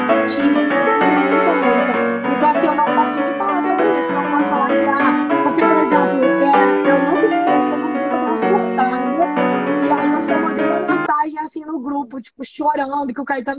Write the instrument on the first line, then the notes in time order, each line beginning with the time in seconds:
grand piano
0.09 A2 C#4 C#5 E5
0.40 G2
0.55 D5
0.70 E2 C#5
0.86 A4
1.01 F#2 D4 F#4 F#5
1.16 G4
1.31 C#4 A4
1.48 B4
1.62 B3 C#5
1.78 D5
1.94 A#2 A#3 C#5
2.24 F#2 B3
2.40 D5
2.54 E2 C#4 E5
2.71 C#5
2.86 D2 B3 D5
3.17 C#4
3.48 D4
3.64 F#4
3.78 E2 E4 B4
4.09 F#2
4.24 D4
4.39 G#2 C#4
4.54 B3
4.69 A2 C#4 C#5
4.99 B2 D4
5.30 C#3 E4
5.45 E3
5.61 G3 E4 A4
5.91 F#3 B4
6.22 E3 C#5
6.53 G3 D4 G4 B4
6.84 F3 C#5
7.15 E3 D5
7.31 F5
7.47 D3 B3 F#4 F#5
7.95 C#4
8.10 B3
8.27 A3
8.42 F#3 A#3 F#4 F#5
8.90 B3
9.06 C#4
9.22 D4
9.36 B2 F#3 B3 D5
9.52 C#3
9.66 D3 C#4
9.82 C#3
9.97 B2 D4
10.13 A2
10.28 B2 G#3 C#4 C#5
10.58 C#3 D#4
10.88 D#3 F4